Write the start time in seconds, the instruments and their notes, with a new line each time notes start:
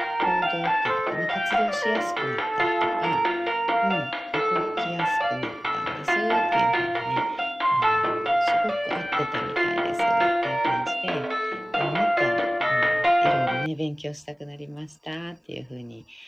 Already playing: upright bass G1
0.00 cuban tres A#4, flute G5, high conga
0.20 flute A5, high bongo, high conga, high timbale, low timbale
0.42 upright bass F1, cuban tres F5, flute G5, high bongo, high conga
0.64 flute A5, high bongo, high conga, high timbale
0.85 cuban tres A4, flute C5, high conga, high timbale
1.07 upright bass A#1, flute D#5, high bongo, low bongo, high conga, low timbale
1.29 cuban tres F5, flute G5, high bongo, high timbale
1.51 flute F5, high bongo, high conga, high timbale
1.68 flute D5
1.73 cuban tres D5, high conga
1.82 flute A#4
1.95 flute F4, high bongo, high conga, high timbale, low timbale
2.17 upright bass F1, flute G4, cuban tres A4, high bongo, high conga, low conga, high timbale
2.38 flute A4, high bongo, high conga, low conga, high timbale
2.60 cuban tres F4, high conga, high timbale
2.81 upright bass G1, high bongo, low bongo, high conga, high timbale, low timbale
3.03 cuban tres A#4, high bongo, high conga, high timbale
3.25 cuban tres F4, high bongo, high conga, high timbale
3.46 cuban tres A#4, high conga, high timbale
3.68 flute F5, high bongo, high conga, high timbale, low timbale
3.90 upright bass F1, flute D5, cuban tres F5, high bongo, high conga
4.12 high bongo, high conga, high timbale
4.34 cuban tres A4, high bongo, high conga, high timbale
4.55 upright bass A#1, high conga, low timbale
4.77 cuban tres F5, low bongo, high conga, high timbale
4.99 flute A5, high bongo, high conga, high timbale
5.20 cuban tres D5, flute F5, high conga
5.43 high bongo, high conga, high timbale, low timbale
5.64 upright bass F1, cuban tres A4, high bongo, high conga, low conga, high timbale
5.86 high bongo, high conga, low conga, high timbale
6.08 cuban tres F4, high conga, high timbale
6.30 upright bass G1, flute A5, high bongo, low bongo, high conga, high timbale, low timbale
6.51 cuban tres A#4, flute F5, high bongo, high conga, high timbale
6.73 cuban tres F4, high bongo, high conga, high timbale
6.95 cuban tres A#4, high conga, high timbale
7.16 high bongo, high conga, high timbale, low timbale
7.38 upright bass F1, cuban tres F5, high bongo, high conga
7.60 flute C6, high bongo, high conga, high timbale
7.82 cuban tres A4, flute A5, high conga, high timbale
8.03 upright bass A#1, high bongo, low bongo, high conga, low timbale
8.26 cuban tres F5, flute F5, high bongo, high timbale
8.48 high bongo, high conga, high timbale
8.69 cuban tres D5, flute D5, high conga
8.90 flute G5, high bongo, high conga, high timbale, low timbale
9.12 upright bass F1, cuban tres A4, high bongo, high conga, low conga, high timbale
9.34 high bongo, high conga, low conga, high timbale
9.56 cuban tres F4, high conga, high timbale
9.77 upright bass G1, high bongo, low bongo, high conga, high timbale, low timbale
9.99 cuban tres A#4, flute F5, high bongo, high conga, high timbale
10.21 cuban tres F4, high bongo, high conga, high timbale
10.43 cuban tres A#4, flute D5, high conga, high timbale
10.64 flute G5, high bongo, high conga, high timbale, low timbale
10.86 upright bass F1, cuban tres F5, high bongo, high conga
11.08 high bongo, high conga, high timbale
11.24 high timbale
11.30 cuban tres A4, high conga
11.51 upright bass A#1, high bongo, low bongo, high conga
11.74 cuban tres F5, high bongo, high conga
11.81 low timbale
11.95 flute F5, high bongo, high conga, high timbale
12.17 cuban tres F4, flute D5, high conga
12.38 high bongo, high conga, high timbale, low timbale
12.60 upright bass F1, cuban tres A4, flute D#5, high bongo, high conga, low conga, high timbale
12.82 high bongo, high conga, low conga, high timbale
13.03 cuban tres F4, flute F5, high conga, high timbale
13.25 upright bass G1, cuban tres C5, high bongo, low bongo, high conga, high timbale, low timbale
13.47 flute G5, high bongo, high conga, high timbale